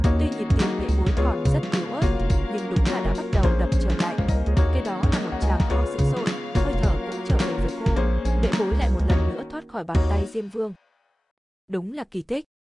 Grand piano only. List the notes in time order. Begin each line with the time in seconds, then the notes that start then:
0.04 A#3 D#4 F#4 C#5
0.61 A#3 D#4 F#4 G#4
1.17 B3 F4 G#4 C#5
2.02 A#3 F4 F#4 C#5
2.87 A#3 F4 F#4 C#5
3.43 A#3 C#4 G#4 C5
4.01 D#5 G#5
4.18 C5 F5
4.29 A#4 D#5
4.47 G#4 C#5
4.57 A#3 D#4 F#4 C#5
5.04 G#4 C#5
5.14 A#4 D#5
5.32 C#5 F#5
5.42 D#5 G#5
5.60 F5 A#5
5.70 B3 F4 G#4 C#5
6.55 A#3 F4 F#4 C#5
7.40 A#3 F4 F#4 C#5
7.96 A#3 C#4 G#4 C5
8.25 G#5
8.53 A#5
9.10 A#3 D#4 F#4 C#5
9.95 A#3 D#4 F#4 C#5